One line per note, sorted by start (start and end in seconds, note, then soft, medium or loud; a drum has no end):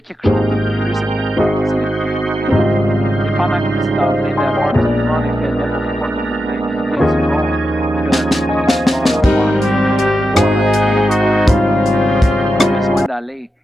0.24 1.34 G#1 soft
0.24 1.34 G#2 soft
0.24 1.36 G#3 soft
0.24 1.37 A#3 soft
0.24 1.38 C4 soft
0.24 1.38 G4 soft
0.24 1.37 G#4 soft
0.24 1.38 A#4 medium
0.24 1.39 C5 soft
0.24 1.38 G5 soft
1.37 2.47 G#1 soft
1.37 2.47 G#2 soft
1.37 2.50 G#3 soft
1.37 2.47 C4 soft
1.37 2.49 D#4 soft
1.37 2.50 F#4 soft
1.37 2.51 G#4 soft
1.37 2.49 C5 medium
1.37 2.51 D#5 medium
2.48 4.71 G#1 soft
2.48 4.71 G#2 soft
2.48 4.72 G#2 soft
2.48 4.71 C#3 soft
2.48 4.71 G3 soft
2.48 4.70 C4 soft
2.48 4.71 D#4 soft
2.48 2.57 D#4 soft
2.48 4.71 F4 soft
2.48 4.71 C5 medium
2.53 4.72 G4 soft
2.53 4.00 D#5 soft
2.57 4.74 F4 soft
4.01 4.36 C5 soft
4.01 4.35 D#5 soft
4.01 4.36 F5 soft
4.37 4.56 D#5 soft
4.37 4.55 G#5 soft
4.37 4.72 C6 soft
4.57 4.77 C#5 soft
4.57 4.92 G5 soft
4.72 6.95 A#1 soft
4.72 6.95 A#2 soft
4.72 6.95 G#3 medium
4.72 6.94 B3 soft
4.72 6.95 B3 soft
4.72 6.95 D4 soft
4.72 6.95 G#4 soft
4.72 6.95 A#4 medium
4.76 6.96 A#4 soft
4.76 4.83 C#5 soft
4.85 7.00 D5 medium
6.97 9.20 D#2 medium
6.97 9.20 D#3 soft
6.97 9.18 C#4 medium
6.97 9.19 F4 soft
7.01 9.20 F3 medium
7.01 9.20 C#4 soft
7.01 9.21 D#4 soft
7.01 9.20 G#4 soft
7.01 9.20 G#4 medium
7.01 8.48 D#5 medium
8.12 snare soft
8.31 snare soft
8.49 8.67 D#5 soft
8.49 8.67 G#5 soft
8.67 9.03 C5 soft
8.67 9.03 F5 medium
8.67 snare soft
8.87 snare medium
9.04 9.24 A#4 soft
9.04 9.40 D#5 soft
9.04 snare medium
9.22 10.32 G#1 soft
9.22 10.32 G#2 soft
9.22 9.96 G3 medium
9.22 10.35 G3 soft
9.22 10.32 G3 medium
9.22 9.30 A#3 soft
9.22 9.97 C4 medium
9.22 10.32 C4 medium
9.22 9.59 D#4 medium
9.22 10.36 G4 soft
9.22 9.97 G4 soft
9.22 10.36 A#4 medium
9.22 9.98 A#4 medium
9.22 kick medium
9.22 crash medium
9.31 10.39 C4 soft
9.62 9.97 G4 medium
9.62 closed hi-hat soft
9.98 10.33 G4 medium
9.98 closed hi-hat soft
10.34 11.44 G#1 soft
10.34 11.44 G#2 soft
10.34 11.08 G#3 soft
10.34 11.48 G#3 medium
10.34 11.46 D#4 soft
10.34 11.09 D#4 soft
10.34 11.47 F#4 soft
10.34 11.09 F#4 soft
10.34 11.11 G#4 medium
10.34 10.42 B4 soft
10.34 11.10 C5 medium
10.34 cross-stick medium
10.34 closed hi-hat medium
10.39 11.45 C4 medium
10.39 11.45 D#4 medium
10.39 11.46 C5 medium
10.73 closed hi-hat soft
11.10 11.47 F#4 medium
11.10 closed hi-hat soft
11.46 13.06 G#1 soft
11.46 13.06 G#2 soft
11.46 13.06 C#3 soft
11.46 12.20 G3 medium
11.46 13.06 G3 soft
11.46 13.06 C#4 medium
11.46 13.06 D#4 soft
11.46 12.21 D#4 medium
11.46 11.53 E4 soft
11.46 13.06 F4 medium
11.46 12.21 F4 medium
11.46 13.06 C5 medium
11.46 12.22 C5 medium
11.46 kick medium
11.46 closed hi-hat medium
11.50 13.06 C4 medium
11.50 13.06 F4 soft
11.86 closed hi-hat soft
12.22 kick medium
12.22 closed hi-hat soft
12.58 13.06 G3 medium
12.58 13.06 D#4 medium
12.58 13.06 F4 medium
12.58 12.67 C#5 medium
12.58 cross-stick medium
12.58 closed hi-hat medium
12.68 13.06 D#5 medium
12.96 13.06 G#5 medium
12.96 closed hi-hat soft